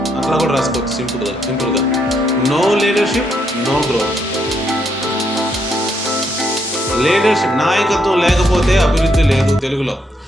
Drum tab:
CC |----------------|----------------|----------------|----------------|
HH |x-x-x-x-x-x-x-x-|x-x-x-x-x-x-x-x-|x-x-x-x-x-x-x-x-|x-x-x-x-x-x-x-x-|
SH |----------------|----------------|----------------|----------------|
SD |----------------|----------------|----------------|----------------|
BD |----------------|----------------|----------------|----------------|

CC |----------------|----------------|x---------------|
HH |x-x-x-x-x-x-x-x-|----------------|x-x-xxx-xxxxx-x-|
SH |----------------|----------------|--x--xx---x---x-|
SD |----------------|----------------|---oo-------oo--|
BD |----------------|----------------|o-o-------o-----|